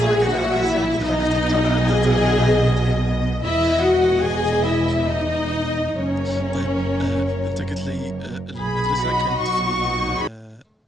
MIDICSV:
0, 0, Header, 1, 6, 480
1, 0, Start_track
1, 0, Key_signature, 5, "major"
1, 0, Tempo, 797872
1, 621, Time_signature, 3, 2, 24, 8
1, 2554, Tempo, 832178
1, 3034, Tempo, 870827
1, 4954, Tempo, 811908
1, 5967, End_track
2, 0, Start_track
2, 0, Title_t, "Violin section"
2, 0, Program_c, 0, 48
2, 0, Note_on_c, 0, 80, 95
2, 120, Note_on_c, 0, 78, 105
2, 138, Note_off_c, 0, 80, 0
2, 364, Note_on_c, 0, 76, 91
2, 370, Note_off_c, 0, 78, 0
2, 599, Note_on_c, 0, 75, 102
2, 610, Note_off_c, 0, 76, 0
2, 1106, Note_on_c, 0, 80, 97
2, 1112, Note_off_c, 0, 75, 0
2, 1828, Note_off_c, 0, 80, 0
2, 2067, Note_on_c, 0, 76, 97
2, 2292, Note_off_c, 0, 76, 0
2, 2295, Note_on_c, 0, 78, 93
2, 2539, Note_on_c, 0, 80, 98
2, 2546, Note_off_c, 0, 78, 0
2, 2771, Note_on_c, 0, 76, 82
2, 2785, Note_off_c, 0, 80, 0
2, 3024, Note_off_c, 0, 76, 0
2, 3031, Note_on_c, 0, 75, 93
2, 3507, Note_on_c, 0, 73, 75
2, 3513, Note_off_c, 0, 75, 0
2, 4718, Note_off_c, 0, 73, 0
2, 5193, Note_on_c, 0, 66, 67
2, 5197, Note_on_c, 0, 75, 65
2, 5669, Note_off_c, 0, 66, 0
2, 5670, Note_off_c, 0, 75, 0
2, 5681, Note_on_c, 0, 66, 65
2, 5684, Note_on_c, 0, 75, 61
2, 5967, Note_off_c, 0, 66, 0
2, 5967, Note_off_c, 0, 75, 0
2, 5967, End_track
3, 0, Start_track
3, 0, Title_t, "Violin section"
3, 0, Program_c, 1, 48
3, 0, Note_on_c, 1, 76, 77
3, 137, Note_off_c, 1, 76, 0
3, 144, Note_on_c, 1, 76, 83
3, 607, Note_off_c, 1, 76, 0
3, 614, Note_on_c, 1, 75, 97
3, 2046, Note_off_c, 1, 75, 0
3, 2073, Note_on_c, 1, 75, 84
3, 2545, Note_off_c, 1, 75, 0
3, 2561, Note_on_c, 1, 75, 80
3, 3029, Note_off_c, 1, 75, 0
3, 3044, Note_on_c, 1, 75, 65
3, 3509, Note_off_c, 1, 75, 0
3, 3528, Note_on_c, 1, 70, 69
3, 4824, Note_off_c, 1, 70, 0
3, 4962, Note_on_c, 1, 83, 93
3, 5420, Note_off_c, 1, 83, 0
3, 5444, Note_on_c, 1, 85, 91
3, 5917, Note_off_c, 1, 85, 0
3, 5917, Note_on_c, 1, 83, 96
3, 5967, Note_off_c, 1, 83, 0
3, 5967, End_track
4, 0, Start_track
4, 0, Title_t, "Viola section"
4, 0, Program_c, 2, 48
4, 0, Note_on_c, 2, 68, 121
4, 146, Note_off_c, 2, 68, 0
4, 151, Note_on_c, 2, 66, 110
4, 386, Note_off_c, 2, 66, 0
4, 389, Note_on_c, 2, 64, 103
4, 621, Note_on_c, 2, 63, 115
4, 622, Note_off_c, 2, 64, 0
4, 1112, Note_off_c, 2, 63, 0
4, 1126, Note_on_c, 2, 68, 122
4, 1837, Note_off_c, 2, 68, 0
4, 2070, Note_on_c, 2, 64, 115
4, 2294, Note_off_c, 2, 64, 0
4, 2308, Note_on_c, 2, 66, 102
4, 2553, Note_off_c, 2, 66, 0
4, 2553, Note_on_c, 2, 68, 103
4, 2789, Note_on_c, 2, 64, 96
4, 2792, Note_off_c, 2, 68, 0
4, 3033, Note_off_c, 2, 64, 0
4, 3041, Note_on_c, 2, 63, 103
4, 3517, Note_off_c, 2, 63, 0
4, 3519, Note_on_c, 2, 61, 97
4, 4725, Note_off_c, 2, 61, 0
4, 5200, Note_on_c, 2, 54, 61
4, 5202, Note_on_c, 2, 63, 61
4, 5672, Note_off_c, 2, 54, 0
4, 5673, Note_off_c, 2, 63, 0
4, 5685, Note_on_c, 2, 54, 63
4, 5689, Note_on_c, 2, 63, 66
4, 5967, Note_off_c, 2, 54, 0
4, 5967, Note_off_c, 2, 63, 0
4, 5967, End_track
5, 0, Start_track
5, 0, Title_t, "Cello section"
5, 0, Program_c, 3, 48
5, 0, Note_on_c, 3, 46, 88
5, 595, Note_off_c, 3, 46, 0
5, 610, Note_on_c, 3, 47, 90
5, 2068, Note_off_c, 3, 47, 0
5, 2068, Note_on_c, 3, 40, 78
5, 3512, Note_off_c, 3, 40, 0
5, 3515, Note_on_c, 3, 42, 67
5, 4818, Note_off_c, 3, 42, 0
5, 4961, Note_on_c, 3, 68, 75
5, 5183, Note_off_c, 3, 68, 0
5, 5204, Note_on_c, 3, 66, 60
5, 5441, Note_off_c, 3, 66, 0
5, 5448, Note_on_c, 3, 66, 72
5, 5910, Note_off_c, 3, 66, 0
5, 5921, Note_on_c, 3, 68, 67
5, 5967, Note_off_c, 3, 68, 0
5, 5967, End_track
6, 0, Start_track
6, 0, Title_t, "Double bass section"
6, 0, Program_c, 4, 48
6, 0, Note_on_c, 4, 34, 88
6, 594, Note_off_c, 4, 34, 0
6, 616, Note_on_c, 4, 35, 89
6, 2067, Note_on_c, 4, 28, 82
6, 2071, Note_off_c, 4, 35, 0
6, 3512, Note_off_c, 4, 28, 0
6, 3513, Note_on_c, 4, 30, 72
6, 4817, Note_off_c, 4, 30, 0
6, 4964, Note_on_c, 4, 35, 72
6, 5387, Note_off_c, 4, 35, 0
6, 5447, Note_on_c, 4, 35, 81
6, 5863, Note_off_c, 4, 35, 0
6, 5919, Note_on_c, 4, 35, 81
6, 5967, Note_off_c, 4, 35, 0
6, 5967, End_track
0, 0, End_of_file